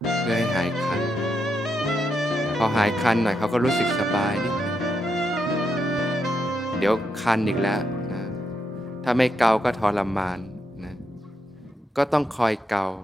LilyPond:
<<
  \new Staff \with { instrumentName = "Erhu" } { \time 4/4 \key c \minor \tempo 4 = 126 f''8 d''4 c''8 cis''8 cis''4 ees''8 | e''8 d''4 b'2 r8 | f''8 d''4 c''8 d''8 d''8 \tuplet 3/2 { f''4 ees''8~ } | ees''8 d''4 c''4. r4 |
r1 | r1 | }
  \new Staff \with { instrumentName = "Grand piano" } { \time 4/4 \key c \minor <c ees' f' g' bes' d''>2 <a eis' g' cis'' bis''>2 | <d f' aes' c'' e''>2 <g f' b' dis'' ais''>2 | <c d' f' g' bes' d''>1 | <c d' f' g' bes' d''>1 |
<c ees' f' g' bes' d''>1~ | <c ees' f' g' bes' d''>1 | }
  \new Staff \with { instrumentName = "Alto flute" } { \time 4/4 \key c \minor r1 | r1 | f'8 d'4 c'8 d'8 d'8 \tuplet 3/2 { f'4 ees'8~ } | ees'8 d'4 c'4. r4 |
r1 | r1 | }
  \new Staff \with { instrumentName = "Nylon-string guitar" } { \time 4/4 \key c \minor << { <f bes ees'>4 <f bes ees'>4 <g cis' eis'>8 <g cis' eis'>4. | <aes c' f'>8 r8 <aes c' f'>4 <f b dis'>8 <f b dis'>4. | <f bes ees'>8 r8 <f bes ees'>4. <f bes ees'>4. | <f bes ees'>4 <f bes ees'>4 r8 <f bes ees'>4. |
<c f bes ees'>1~ | <c f bes ees'>1 | } \\ { c2 a,2 | d2 g,2 | c2 g,2 | c2 g,2 |
r1 | r1 | } >> }
>>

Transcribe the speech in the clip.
เพื่อให้หายคันนะพอหายคันหน่อยเขาก็รู้สึกสบายนิดนึงเดี๋ยวคันอีกแล้วนะถ้าไม่เกาก็ทรมานนะก็ต้องคอยเกา